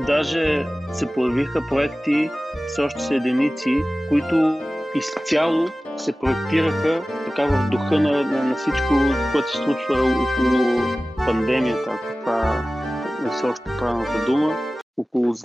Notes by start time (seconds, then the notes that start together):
0.00 F2 F3 A#3 C4 F4 A#4
0.25 A#4 D5
0.43 F2 G3 A3 C4 F4 A4 C5
0.65 C5 D#5
0.80 C5 D#5
0.86 G3 A3 C4 F4 A4 D5
1.07 A4 C5
1.28 A#1 F4 A#4
1.70 F3 A#3 D4 F4 A#4 D5
1.91 C5 D#5
2.11 F3 A#3 D4 F4 D5 F5
2.33 C5 D#5
2.53 D#2 A#4 D5
2.75 D5 F5
2.95 G3 A#3 C4 D#4 D#5
2.99 C5
3.19 D#5 G5
3.37 G3 A#3 C4 D#4 C5
3.41 G4
3.59 A4 C5
3.78 F2
4.19 F3 A3 C4 D#4 C5 F5
4.42 C5 D#5
4.59 F3 A3 C4 D#4 C5
4.64 A4
5.42 F3 A#3 C4 D4
5.85 F#3 A3 C4 D4
6.24 G2 G4 A#4
6.45 A4 C5
6.66 A3 A#3 D4 G4 A#4 D5
6.92 A4 C5
6.98 G4 A4 A#4 C5
7.03 A4
7.07 A3 A#3 D4 G4 A4 C5
7.28 G4 A#4
7.48 G2 D4 A4
7.70 D4 F#4
7.88 A3 A#3 D4 G4
8.11 G4 A#4
8.31 A3 A#3 D4 G4 A4
8.51 G4 A#4
8.70 C2 G4 C5
9.09 A#3 C4 D#4 A#4 D5
9.14 G4
9.51 A#3 C4 D#4 G4 C5 D#5
9.93 C2 G4 C5
10.36 A#3 C4 D#4 G4
10.77 F#2 A#3 C4 D#4 G4
10.97 D#2
11.17 D2 F#4 A4
11.38 A4 C5
11.59 A3 D4 F#4 A4 D5
11.86 A4 C5
11.90 A4
12.01 A3 D4 F#4 A4 C5
12.21 G4 A#4
12.26 G4
12.42 D2 F#4 A4
12.62 D4 F#4
12.81 A3 D4 F#4 G4 A4
13.02 G4 A#4
13.24 A3 D4 F#4 A4
13.66 G1 G4 A#4
13.86 A4 C5
13.93 A#4 C5 D5
13.98 A4
14.05 A#3 D4 G4 A4 A#4 D5
14.33 A4 C5
14.47 A#3 D4 G4 A4 C5
14.73 G4 A#4